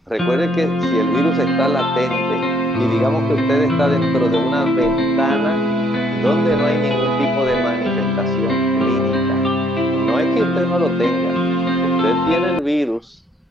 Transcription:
0.19 string section C3 A3 F4 C5, clean electric guitar F3
0.83 clean electric guitar C4
1.15 clean electric guitar F3
1.47 clean electric guitar C4
1.79 clean electric guitar A4
2.11 clean electric guitar F4
2.43 clean electric guitar C4
2.74 clean electric guitar A2, string section A3 E4
3.38 clean electric guitar C4
3.70 clean electric guitar E3
4.02 clean electric guitar C4
4.34 clean electric guitar A4
4.66 clean electric guitar E4
4.98 clean electric guitar C4
5.30 string section B2 G#3 B4, clean electric guitar G#3
5.94 clean electric guitar B3
6.26 clean electric guitar G#3
6.59 clean electric guitar B3
6.91 clean electric guitar G#4
7.23 clean electric guitar E4
7.55 clean electric guitar B3
7.86 string section G2 C3 G3 C5, clean electric guitar G3
8.50 clean electric guitar C4
8.81 clean electric guitar G3
9.13 clean electric guitar C4
9.45 clean electric guitar G4
9.77 clean electric guitar E4
10.08 clean electric guitar C4
10.40 clean electric guitar F3, string section A3 F4
11.04 clean electric guitar C4
11.36 clean electric guitar F3
11.67 clean electric guitar C4
11.99 clean electric guitar A4
12.31 clean electric guitar F4

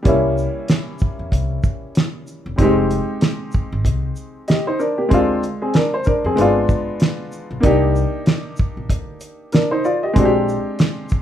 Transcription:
0.03 upright bass C2, upright piano G3 A#3 C#4, kick, closed hi-hat
0.08 upright piano E4
0.38 shaker
0.68 snare, closed hi-hat
0.99 kick, shaker
1.19 upright bass E2
1.32 upright bass C2, kick, closed hi-hat
1.64 kick, shaker
1.95 snare, closed hi-hat
2.27 shaker
2.46 upright bass E1
2.56 upright bass F1, upright piano G3 C4 D#4, kick, closed hi-hat
2.62 upright piano G#3 G4
2.91 closed hi-hat, shaker
3.21 snare, closed hi-hat
3.52 kick, shaker
3.72 upright bass G#1
3.85 upright bass C2, kick, closed hi-hat
4.16 shaker
4.48 upright piano G4 D#5, snare, closed hi-hat
4.67 upright piano D#4 C5
4.79 upright piano D4 A#4, shaker
4.98 upright piano A#3 G4
5.09 upright bass D2, upright piano G#3 C4 D4, kick, closed hi-hat
5.14 upright piano F4
5.43 closed hi-hat, shaker
5.62 upright piano C4 G#4
5.74 upright piano D4 A#4, snare, closed hi-hat
5.94 upright piano C5
6.04 upright piano D4 A#4, kick, shaker
6.24 upright bass F2, upright piano C4 G#4
6.36 upright bass G1, upright piano G#3 B3 D4, closed hi-hat
6.41 upright piano F4
6.69 kick, shaker
7.00 snare, closed hi-hat
7.32 shaker
7.51 upright bass B1
7.60 upright bass C2, upright piano A#3 D4 D#4, kick, closed hi-hat
7.66 upright piano G4
7.96 shaker
8.26 snare, closed hi-hat
8.57 kick, shaker
8.77 upright bass A#1
8.89 upright bass D2, kick, closed hi-hat
9.21 closed hi-hat, shaker
9.52 upright piano D4 A#4, snare, closed hi-hat
9.71 upright piano D#4 C5
9.85 upright piano F4 D5, shaker
10.03 upright piano G4 D#5
10.13 upright bass A#1, upright piano G#3 C4 D4, kick, closed hi-hat
10.19 upright piano F#4
10.25 upright piano G4
10.49 shaker
10.79 snare, closed hi-hat
11.09 kick, shaker

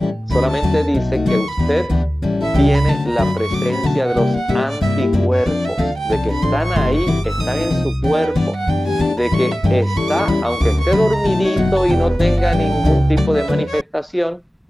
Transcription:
Already playing: upright bass A2
0.30 upright bass D2, steel-string acoustic guitar D3 F#3 A3 C#4 F#4, violin B5
0.50 violin A5
0.62 upright bass E2, steel-string acoustic guitar D3 F#3 A3 C#4 F#4
0.94 upright bass B1, steel-string acoustic guitar B2 F#3 A3 D#4 F#4
1.14 steel-string acoustic guitar A3 D#4 F#4
1.26 upright bass D#2, steel-string acoustic guitar B2 F#3 A3 D#4 F#4, violin C#6
1.48 violin B5
1.57 upright bass E2, steel-string acoustic guitar E3 B3 D4 G4
1.90 upright bass D2, steel-string acoustic guitar E3 B3 D4 G4
2.22 upright bass A1, steel-string acoustic guitar E3 G3 C#4 E4 A4
2.41 steel-string acoustic guitar C#4 E4 A4, violin E5
2.54 upright bass C#2, steel-string acoustic guitar E3 G3 C#4 E4 A4, violin G5
2.75 violin B5
2.86 upright bass D2, steel-string acoustic guitar D3 F#3 A3 C#4 F#4, violin A5
3.08 violin A#5
3.18 upright bass F#2, steel-string acoustic guitar D3 F#3 A3 C#4 F#4, violin B5
3.40 violin C#6
3.50 upright bass A2, steel-string acoustic guitar D3 F#3 A3 C#4 F#4
3.54 violin D6
3.71 steel-string acoustic guitar A3 C#4 F#4, violin B5
3.83 upright bass B2, steel-string acoustic guitar D3 F#3 A3 C#4 F#4, violin A5
4.05 violin F#5
4.16 upright bass C3, steel-string acoustic guitar C3 G3 A#3 E4 G4, violin G5
4.35 violin F#5, muted upright bass stroke
4.48 upright bass A2, steel-string acoustic guitar C3 G3 A#3 E4 G4, violin E5
4.68 violin D5
4.81 upright bass G2, steel-string acoustic guitar C3 G3 A#3 E4 G4, violin E5
4.99 steel-string acoustic guitar A#3 E4 G4
5.13 upright bass F#2, steel-string acoustic guitar C3 G3 A#3 E4 G4
5.32 violin C#5
5.46 upright bass F2, steel-string acoustic guitar F3 C4 D4 A4, violin D5
5.65 violin E5
5.78 upright bass D2, steel-string acoustic guitar F3 C4 D4 A4, violin F5
5.98 violin G5
6.10 upright bass C2, steel-string acoustic guitar F3 C4 D4 A4, violin A5
6.29 steel-string acoustic guitar C4 D4 A4, violin B5
6.42 upright bass A1, steel-string acoustic guitar F3 C4 D4 A4, violin C6
6.63 violin C#6
6.75 upright bass F#1, steel-string acoustic guitar C3 E3 A3 E4 F#4, violin C6
6.95 violin C#6
7.07 upright bass G1, steel-string acoustic guitar C3 E3 A3 E4 F#4, violin D6
7.27 violin E6
7.38 upright bass A1, steel-string acoustic guitar F3 C4 D#4 A4, violin D#6
7.58 steel-string acoustic guitar C4 D#4 A4
7.70 upright bass C2, steel-string acoustic guitar F3 C4 D#4 A4
8.02 upright bass E2, steel-string acoustic guitar E3 B3 D4 G4, violin G5
8.24 violin B4
8.35 upright bass G2, steel-string acoustic guitar E3 B3 D4 G4, violin D5
8.56 violin F#5
8.67 upright bass F#2, steel-string acoustic guitar E3 B3 D4 G4, violin G5
8.86 steel-string acoustic guitar B3 D4 G4, violin G#5
8.99 upright bass E2, steel-string acoustic guitar E3 B3 D4 G4, violin A5
9.20 violin B5
9.31 upright bass A2, steel-string acoustic guitar E3 G3 C#4 E4 A4, violin C#6
9.52 violin E5
9.63 upright bass G2, steel-string acoustic guitar E3 G3 C#4 E4 A4, violin G5
9.85 violin B5
9.96 upright bass F#2, steel-string acoustic guitar E3 G3 C#4 E4 A4, violin C#6
10.08 violin D6
10.15 steel-string acoustic guitar C#4 E4 A4, violin C#6
10.28 upright bass E2, steel-string acoustic guitar E3 G3 C#4 E4 A4, violin B5
10.47 violin C#6
10.60 upright bass D2, steel-string acoustic guitar D3 F#3 A3 C#4 F#4, violin D6
10.81 violin C#6
10.92 upright bass C#2, steel-string acoustic guitar D3 F#3 A3 C#4 F#4, violin B5
11.13 violin A#5
11.24 upright bass B1, steel-string acoustic guitar B2 F#3 A3 D#4 F#4, violin A5
11.43 steel-string acoustic guitar A3 D#4 F#4, violin C#5, muted upright bass stroke
11.56 upright bass F#1, steel-string acoustic guitar B2 F#3 A3 D#4 F#4, violin F#5
11.76 violin A5
11.88 upright bass E1, steel-string acoustic guitar E3 B3 D4 G4, violin G5
12.10 violin B4
12.19 upright bass G1, steel-string acoustic guitar E3 B3 D4 G4, violin D5
12.40 violin F#5
12.52 upright bass A1, steel-string acoustic guitar E3 G3 C#4 E4 A4, violin G5
12.71 steel-string acoustic guitar C#4 E4 A4
12.84 upright bass C#2, steel-string acoustic guitar E3 G3 C#4 E4 A4
13.16 upright bass D2, steel-string acoustic guitar D3 F#3 A3 C#4 F#4, violin D5
13.35 violin E5
13.48 upright bass E2, steel-string acoustic guitar D3 F#3 A3 C#4 F#4, violin B4
13.67 violin C#5

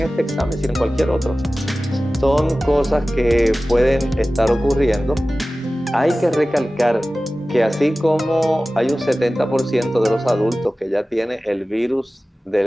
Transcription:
Already playing: tine electric piano D3 G3 D4, ambient pad F3 A#3 G4, synth pluck D5
0.05 tine electric piano G3, nylon-string guitar A#3
0.29 tine electric piano D3, nylon-string guitar D4, closed hi-hat
0.40 808-style bass G1, kick
0.52 tine electric piano D3, closed hi-hat
0.64 closed hi-hat
0.75 808-style bass C2, tine electric piano C3, ambient pad C3 A#3 D#4, nylon-string guitar C4, synth pluck D#5, closed hi-hat
0.98 tine electric piano G3, nylon-string guitar A#3, closed hi-hat
1.22 nylon-string guitar C4, closed hi-hat
1.45 808-style bass G2, tine electric piano C4, kick, closed hi-hat
1.53 snare, closed hi-hat
1.57 nylon-string guitar D4, closed hi-hat
1.68 tine electric piano C3, snare, clap, closed hi-hat
1.76 closed hi-hat
1.84 closed hi-hat
1.91 tine electric piano G3, nylon-string guitar C4
2.15 808-style bass C2, tine electric piano C3, kick, closed hi-hat
2.38 tine electric piano C3, 808-style bass C3, nylon-string guitar A#3, kick, closed hi-hat
2.50 closed hi-hat
2.61 808-style bass F1, tine electric piano C3, ambient pad D#3 G#3 F4, nylon-string guitar F3, synth pluck F5, kick, closed hi-hat
2.84 tine electric piano F3, nylon-string guitar G#3, closed hi-hat
3.07 nylon-string guitar A#3, closed hi-hat
3.31 808-style bass F1, tine electric piano C4, kick, closed hi-hat
3.39 closed hi-hat
3.43 nylon-string guitar C4, closed hi-hat
3.54 tine electric piano C3, snare, clap, closed hi-hat
3.62 closed hi-hat
3.70 closed hi-hat
3.77 tine electric piano F3, nylon-string guitar A#3
3.89 808-style bass G1
4.01 808-style bass F1, tine electric piano C3, nylon-string guitar C4, closed hi-hat
4.12 808-style bass G#1, kick
4.24 tine electric piano C3, closed hi-hat
4.36 closed hi-hat
4.47 808-style bass G#1, tine electric piano C3, ambient pad C3 F4, nylon-string guitar G#3, synth pluck G#5, closed hi-hat
4.70 tine electric piano F3, nylon-string guitar A#3, closed hi-hat
4.94 nylon-string guitar C4, closed hi-hat
5.17 808-style bass G#1, tine electric piano C4, kick, closed hi-hat
5.29 nylon-string guitar D4
5.40 tine electric piano C3, snare, clap, closed hi-hat
5.64 tine electric piano F3, nylon-string guitar C4
5.87 tine electric piano C3, synth pluck G5, closed hi-hat
6.10 tine electric piano C3, nylon-string guitar A#3, synth pluck F5, open hi-hat
6.33 ambient pad A#2 G3 F4, tine electric piano D3, nylon-string guitar G4, synth pluck D5, closed hi-hat
6.57 tine electric piano G3, nylon-string guitar G#4, closed hi-hat
6.80 nylon-string guitar A#4, closed hi-hat
7.03 tine electric piano D4, closed hi-hat
7.15 nylon-string guitar C5
7.26 tine electric piano D3, closed hi-hat
7.49 tine electric piano G3, nylon-string guitar A#4
7.73 tine electric piano D3, nylon-string guitar D5, closed hi-hat
7.96 tine electric piano D3, closed hi-hat
8.19 tine electric piano C3, ambient pad C3 A#3 D#4, nylon-string guitar C5, synth pluck D#5, closed hi-hat
8.42 tine electric piano G3, nylon-string guitar A#4, closed hi-hat
8.66 nylon-string guitar C5, closed hi-hat
8.89 tine electric piano C4, closed hi-hat
9.01 nylon-string guitar D5
9.12 tine electric piano C3, closed hi-hat
9.35 tine electric piano G3, nylon-string guitar C5
9.59 tine electric piano C3, closed hi-hat
9.82 tine electric piano C3, nylon-string guitar A#4, closed hi-hat
10.05 tine electric piano C3, ambient pad D#3 G#3 F4, nylon-string guitar F4, synth pluck F5, closed hi-hat
10.28 tine electric piano F3, nylon-string guitar G#4, closed hi-hat
10.52 nylon-string guitar A#4, closed hi-hat

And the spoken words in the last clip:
este examen, sino en cualquier otro, son cosas que pueden estar ocurriendo. Hay que recalcar que así como hay un 70% de los adultos que ya tiene el virus del